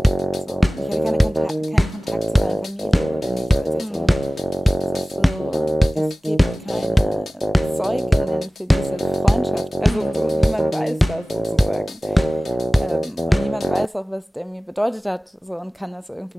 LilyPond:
<<
  \new Staff \with { instrumentName = "Tuba" } { \clef bass \time 4/4 \key gis \minor \tempo 4 = 104 fis,,8. fis,,16 r16 cis,16 dis,8. dis,16 dis8 r8 a,,8 | gis,,8 r16 gis,,16 dis,8 b,,8 cis,16 dis,16 r16 e,16 cis,8 fis,,8 | fis,,8. fis,,16 r16 cis,16 dis,8. dis16 r16 dis16 ais,,16 r16 ais,,16 a,,16 | gis,,8 r16 gis,,16 dis,8 b,,8 cis,16 dis,16 r8 cis,8 fis,,8 |
fis,,8. fis,,16 r16 cis,16 dis,8. dis,16 dis8 r8 a,,8 | gis,,8 r16 gis,,16 dis,8 b,,8 cis,16 dis,16 r16 e,16 cis,8 fis,,8 | }
  \new DrumStaff \with { instrumentName = "Drums" } \drummode { \time 4/4 <hh bd>16 hh16 hh16 hh16 <bd sn>16 hh16 hh16 hh16 <hh bd>16 hh16 hh16 hh16 <bd sn>16 hh16 hh16 hh16 | <hh bd>16 hh16 hh16 hh16 <bd sn>8 hh16 hh16 <hh bd>16 hh16 hh16 hh16 <bd sn>16 hh16 hh16 hh16 | <hh bd>16 hh16 hh16 hh16 <bd sn>8 hh16 hh16 <hh bd>16 hh16 hh16 hh16 <bd sn>16 hh16 hho16 hh16 | <hh bd>16 hh16 hh16 hh16 <bd sn>8 hh16 hh16 <hh bd>16 hh16 hh16 hh16 <bd sn>16 hh16 hh16 hh16 |
<hh bd>8 hh16 hh16 <bd sn>16 hh16 hh16 hh16 <hh bd>16 hh16 hh16 hh16 <bd sn>8 hh16 hh16 | <hh bd>16 hh16 hh16 hh16 <bd sn>8 hh16 hh16 <hh bd>16 hh16 hh16 hh16 <bd sn>8 hh16 hh16 | }
>>